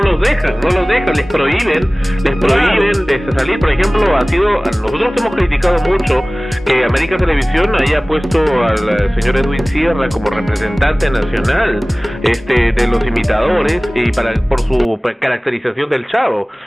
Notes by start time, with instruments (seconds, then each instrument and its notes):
Already playing: clean electric guitar G#3 A#3, ambient pad D#4 D#5, synth texture D#6
0.03 808-style bass D#1, ambient pad F#3, kick
0.15 ambient pad C#4 A#4
0.25 open hi-hat, shaker
0.40 ambient pad C#5, flute D#5, shaker
0.47 clean electric guitar F#3, ambient pad F#4, flute D#5, cross-stick
0.62 low bongo
0.67 clean electric guitar A#3, flute F#5, kick, open hi-hat, shaker
0.80 clean electric guitar C#4
1.07 low bongo
1.15 kick, open hi-hat, shaker
1.30 cross-stick, shaker
1.52 kick
1.60 open hi-hat, shaker
1.74 low bongo
1.82 808-style bass D#1, kick
2.04 open hi-hat, shaker
2.19 ambient pad D#4, shaker
2.27 cross-stick
2.41 low bongo
2.49 kick, open hi-hat, shaker
2.94 kick, open hi-hat, shaker
3.09 cross-stick, shaker
3.31 kick
3.39 open hi-hat, low bongo, shaker
3.61 808-style bass D#1, ambient pad G#3, clean electric guitar C#4, kick
3.82 clean electric guitar F4, open hi-hat, shaker
3.94 clean electric guitar G#4
3.99 shaker
4.04 ambient pad F4, cross-stick
4.21 low bongo
4.28 kick, open hi-hat, shaker
4.65 low bongo, shaker
4.73 kick, open hi-hat, shaker
4.88 cross-stick, shaker
4.96 clean electric guitar C#4
5.18 open hi-hat, shaker
5.32 low bongo
5.40 808-style bass D#1, kick
5.53 ambient pad D#4
5.63 flute F#5, open hi-hat, shaker
5.68 ambient pad B4
5.77 ambient pad F#4, shaker
5.85 clean electric guitar D#4, cross-stick
6.00 flute F#5, low bongo
6.07 kick, open hi-hat, shaker
6.22 ambient pad D#5
6.52 kick, open hi-hat, shaker
6.66 cross-stick, shaker
6.75 clean electric guitar B3
6.89 kick
6.97 open hi-hat, shaker
7.19 808-style bass D#1, ambient pad F#3, clean electric guitar C#4, kick
7.38 ambient pad C#4, flute F#5, open hi-hat, shaker
7.52 ambient pad F3 A#4
7.57 shaker
7.62 ambient pad C#5, cross-stick
7.79 low bongo
7.86 kick, open hi-hat, shaker
8.24 low bongo
8.31 kick, open hi-hat, shaker
8.47 cross-stick, shaker
8.54 clean electric guitar A#3
8.69 kick
8.77 open hi-hat, shaker
8.91 low bongo
8.98 808-style bass D#1, clean electric guitar A#3, kick
9.22 open hi-hat, shaker
9.32 ambient pad D#4
9.36 shaker
9.44 cross-stick
9.59 low bongo
9.66 kick, open hi-hat, shaker
10.11 kick, open hi-hat, shaker
10.26 cross-stick, shaker
10.33 clean electric guitar G#3
10.48 kick
10.53 clean electric guitar C#4, open hi-hat, shaker
10.77 808-style bass D#1, ambient pad G#3, kick
11.00 ambient pad F4, open hi-hat, shaker
11.15 shaker
11.22 clean electric guitar F3 G#3, cross-stick
11.37 low bongo
11.45 kick, open hi-hat, shaker
11.82 low bongo
11.89 kick, open hi-hat, shaker
12.04 cross-stick, shaker
12.27 kick
12.34 open hi-hat, shaker
12.49 low bongo
12.57 808-style bass D#1, clean electric guitar F3, kick
12.69 ambient pad D#4
12.77 clean electric guitar G#3, flute F#5, open hi-hat, shaker
12.89 clean electric guitar A#3
12.94 ambient pad B5, shaker
13.01 ambient pad F#5, cross-stick
13.16 low bongo
13.23 flute D#5, kick, open hi-hat, shaker
13.30 ambient pad D#5
13.46 clean electric guitar G#3
13.68 kick, open hi-hat, shaker
13.84 cross-stick, shaker
14.06 kick
14.14 open hi-hat, shaker
14.36 808-style bass D#1, ambient pad F#3, kick
14.58 ambient pad C#4, open hi-hat, shaker
14.69 flute D#5, ambient pad F#5, shaker
14.80 clean electric guitar A#3 F#4, flute D#5, cross-stick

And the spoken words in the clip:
los dejan, no los dejan, les prohíben, les prohíben de salir, por ejemplo, ha sido nosotros hemos criticado mucho que América Televisión haya puesto al eh, señor Edwin Sierra como representante nacional este de los imitadores y para por su caracterización del chavo,